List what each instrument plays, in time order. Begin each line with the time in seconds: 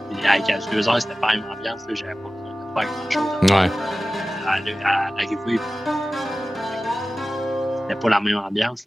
Already playing: tanpura C2 G2 C3, sitar B3
0.14 tanpura C3, sitar B3
0.21 sitar A3
0.67 sitar G3
0.79 tanpura C3
1.41 tanpura C2
2.02 tanpura G2
2.63 tanpura C3
2.81 sitar B3
3.14 sitar D4
3.26 tanpura C3
3.49 sitar C4
3.66 sitar B3
3.78 sitar A3
3.87 tanpura C2, sitar G3
4.00 sitar A3
4.13 sitar G3
4.20 sitar A3
4.27 sitar G3
4.50 tanpura G2
5.13 tanpura C3
5.56 sitar B3
5.76 tanpura C3
5.86 sitar D4
6.12 sitar C4
6.25 sitar B3
6.36 tanpura C2
6.55 sitar A3
6.83 sitar B3
6.98 tanpura G2
7.17 sitar C4
7.60 tanpura C3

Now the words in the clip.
Puis avec deux heures, c'était pas la même ambiance. Je n'avais pas besoin de faire grand-chose à, ouais. euh, à, l'arrivée. Puis euh, tout le monde était bien content. C'était pas la même ambiance.